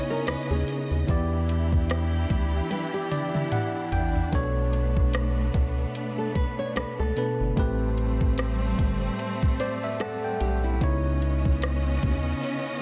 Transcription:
0.00 1.05 C#3 medium
0.00 1.08 C#3 medium
0.00 1.05 B3 medium
0.00 1.07 B3 medium
0.00 1.05 C#4 medium
0.00 1.09 D#4 medium
0.00 1.08 E4 medium
0.00 1.09 C#5 medium
0.00 1.05 D#5 medium
0.10 0.26 A#4 medium
0.27 0.37 D#2 soft
0.27 0.49 B4 medium
0.27 cross-stick loud
0.27 closed hi-hat medium
0.50 0.64 D#2 medium
0.50 1.05 G#4 medium
0.68 closed hi-hat medium
0.91 1.04 D#2 medium
1.07 2.26 E2 loud
1.07 4.28 E3 medium
1.07 4.29 E3 medium
1.07 4.29 B3 medium
1.07 7.53 D4 medium
1.07 4.30 E4 medium
1.07 4.29 E4 medium
1.07 4.30 G4 medium
1.07 4.29 G4 medium
1.07 3.10 D5 medium
1.07 kick loud
1.07 closed hi-hat medium
1.49 closed hi-hat medium
1.72 kick medium
1.90 cross-stick loud
1.90 closed hi-hat medium
2.30 2.62 D2 medium
2.30 kick medium
2.30 closed hi-hat medium
2.70 2.93 B4 medium
2.70 closed hi-hat medium
2.70 high tom medium
2.94 3.32 G4 medium
3.11 3.49 D5 medium
3.11 closed hi-hat medium
3.11 mid tom medium
3.34 4.29 E4 medium
3.34 mid tom medium
3.52 3.90 F#5 medium
3.52 closed hi-hat medium
3.52 mid tom medium
3.92 4.23 A1 medium
3.92 4.30 G5 medium
3.92 closed hi-hat medium
3.92 floor tom medium
4.16 floor tom medium
4.32 5.50 B1 loud
4.32 7.12 B2 medium
4.32 7.54 A3 medium
4.32 7.12 B3 medium
4.32 7.54 B3 medium
4.32 7.13 D4 medium
4.32 7.13 A4 medium
4.32 7.14 C#5 medium
4.32 kick loud
4.32 closed hi-hat medium
4.73 closed hi-hat medium
4.97 kick medium
5.13 cross-stick loud
5.13 closed hi-hat medium
5.54 5.86 C#2 medium
5.54 kick medium
5.54 closed hi-hat medium
5.95 closed hi-hat medium
6.18 6.34 A4 medium
6.35 6.58 B4 medium
6.35 kick loud
6.35 closed hi-hat medium
6.59 6.75 C#5 medium
6.76 6.85 C#2 soft
6.76 6.98 B4 medium
6.76 cross-stick loud
6.76 closed hi-hat medium
6.99 7.13 C#2 loud
6.99 7.54 A4 medium
7.16 7.57 B2 medium
7.16 7.57 B3 soft
7.16 7.57 D4 soft
7.16 7.58 A4 soft
7.16 7.58 B4 medium
7.16 closed hi-hat medium
7.40 7.53 G1 medium
7.56 8.75 A1 loud
7.56 10.77 A2 medium
7.56 10.78 G3 medium
7.56 10.77 A3 medium
7.56 10.78 A3 medium
7.56 10.78 C4 medium
7.56 10.78 G4 medium
7.56 10.79 B4 medium
7.56 kick loud
7.56 closed hi-hat medium
7.98 closed hi-hat medium
8.21 kick medium
8.38 cross-stick loud
8.38 closed hi-hat medium
8.79 9.10 G1 medium
8.79 kick medium
8.79 closed hi-hat medium
9.19 closed hi-hat medium
9.43 kick medium
9.60 9.83 C5 medium
9.60 9.82 D5 medium
9.60 closed hi-hat medium
9.83 9.99 B4 medium
9.83 9.99 E5 medium
10.00 10.39 A4 medium
10.00 10.22 F#5 medium
10.00 cross-stick loud
10.00 closed hi-hat medium
10.24 10.78 G5 medium
10.40 10.83 B1 medium
10.40 10.63 G4 medium
10.40 closed hi-hat medium
10.64 11.03 E4 medium
10.80 11.99 C#2 loud
10.80 12.81 C#3 medium
10.80 12.81 B3 medium
10.80 12.81 C#4 medium
10.80 12.81 D#4 medium
10.80 12.81 E4 medium
10.80 12.81 C#5 medium
10.80 12.81 D#5 medium
10.80 kick loud
10.80 closed hi-hat medium
11.22 closed hi-hat medium
11.45 kick medium
11.62 cross-stick loud
11.62 closed hi-hat medium
12.03 12.34 D#2 medium
12.03 kick medium
12.03 closed hi-hat medium
12.43 closed hi-hat medium

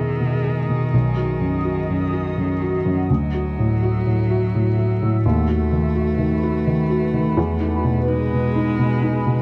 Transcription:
0.00 0.89 E2 medium
0.00 0.20 B2 soft
0.00 3.12 D#3 medium
0.00 0.89 G#3 medium
0.00 0.44 G#4 soft
0.00 0.89 G#4 medium
0.00 3.05 D#5 medium
0.20 0.59 B2 soft
0.44 0.83 G#4 soft
0.69 0.93 B2 soft
0.94 3.05 B1 soft
0.94 5.22 A3 medium
0.94 5.23 F#4 medium
1.17 1.55 F#4 soft
1.40 1.79 F#2 soft
1.65 2.03 F#4 soft
1.90 2.28 F#2 soft
2.13 2.51 F#4 soft
2.37 2.75 F#2 soft
2.62 3.00 F#4 soft
2.85 3.09 F#2 soft
3.10 5.20 D2 medium
3.10 5.24 F#3 medium
3.10 5.25 E5 medium
3.34 3.72 F#4 soft
3.59 3.96 A2 soft
3.83 4.20 F#4 soft
4.07 4.44 A2 soft
4.31 4.68 F#4 soft
4.54 4.92 A2 soft
4.78 5.15 F#4 soft
5.02 5.25 A2 soft
5.23 7.34 D#2 medium
5.23 7.33 A3 medium
5.23 8.09 A3 medium
5.23 7.33 F#4 medium
5.23 9.41 B4 medium
5.49 5.86 F#4 soft
5.72 6.10 D#3 soft
5.95 6.33 F#4 soft
6.18 6.56 D#3 soft
6.43 6.81 F#4 medium
6.67 7.04 D#3 soft
6.90 7.28 F#4 medium
7.13 7.37 D#3 soft
7.35 9.41 E2 medium
7.35 9.41 D#4 medium
7.35 9.41 G#4 medium
7.60 7.98 D#4 medium
7.84 8.22 B2 soft
8.08 9.41 G#3 medium
8.08 8.46 D#4 medium
8.33 8.70 B2 soft
8.56 8.93 D#4 medium
8.79 9.17 B2 medium
9.02 9.40 D#4 medium
9.26 9.41 B2 medium

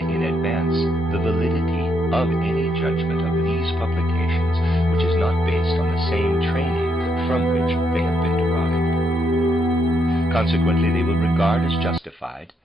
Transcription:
0.00 11.98 E2 medium
0.00 11.98 E3 medium
0.00 11.98 B3 medium
0.00 1.07 G4 medium
1.05 2.08 A4 medium
2.06 3.05 G4 loud
3.06 3.76 G4 medium
4.05 6.07 A4 medium
6.06 7.07 G4 loud
7.06 8.06 B4 loud
8.05 8.58 A4 loud
8.57 10.55 G4 medium

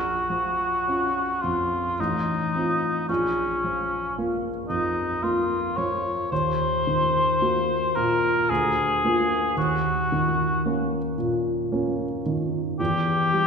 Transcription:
0.00 1.94 A#1 soft
0.00 1.43 F#4 soft
0.30 1.21 F3 soft
0.88 1.39 C#4 soft
0.88 1.40 F4 soft
1.42 1.99 F2 soft
1.42 2.02 F4 soft
2.00 3.06 A1 soft
2.00 3.08 D#4 soft
2.56 3.06 C4 soft
2.56 3.06 F4 soft
3.09 6.28 A#1 soft
3.09 4.14 C#4 soft
3.64 4.49 F3 soft
4.18 4.66 A#3 soft
4.18 4.66 F4 soft
4.69 5.55 F2 soft
4.69 5.24 D#4 soft
5.23 5.73 A#3 soft
5.23 5.78 F4 soft
5.23 5.73 F4 soft
5.77 6.32 F3 soft
5.77 6.31 C#5 soft
6.32 8.46 D#2 soft
6.32 7.97 C5 medium
6.87 7.74 D#3 soft
7.42 7.92 A#3 soft
7.42 7.92 F#4 soft
7.95 8.50 A#2 soft
7.95 8.51 A#4 soft
8.49 9.54 D2 soft
8.49 9.57 G#4 medium
9.05 9.53 A#3 soft
9.05 9.53 F4 soft
9.57 12.76 D#2 soft
9.57 10.62 F#4 soft
10.12 10.97 D#3 soft
10.66 11.14 A#3 soft
10.66 11.15 C#4 soft
11.18 12.04 A#2 soft
11.72 12.22 A#3 soft
11.72 12.22 C#4 soft
12.26 12.80 D#3 soft
12.80 13.47 E2 soft
12.80 13.47 G4 medium
13.33 13.47 G3 soft

